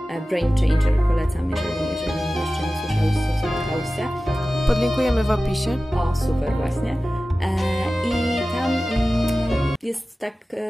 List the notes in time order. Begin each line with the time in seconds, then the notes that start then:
0.15 D#4
0.41 G#1 C4
0.69 G#3 D#4 C5
0.98 F4
1.24 D#2
1.52 G#3 D#4 C5 D#5
1.80 D#4
2.06 D#2 D#4 G#5
2.35 F4 G5
2.61 D#4 G#5
2.89 G#1 G5
3.15 D#4
3.43 F1 F3 D#4 F4 G#4 F5
3.72 D#4
3.99 F4
4.26 C2 F3 D#4 F4 G4 D#5
4.55 D#4
4.82 F4
5.08 C2
5.37 G4
5.66 D#4
5.92 F1 F4
6.21 C4
6.47 A#1 C#3 A#3 C4
6.76 D#4
7.04 F4
7.30 F2
7.57 C5
7.85 D#4
8.11 F2 D#4 F5
8.37 F4 D#5
8.65 D#4 F5
8.91 D#5
8.96 A#1
9.23 D#4
9.49 C#2 C3 C#3 F4 C#5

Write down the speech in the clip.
Brain Changer. Polecam, jeżeli, jeżeli jeszcze nie słyszałyście, nie spotkałyście. Podlinkujemy w opisie. O, super, właśnie. I tam mm, jest tak,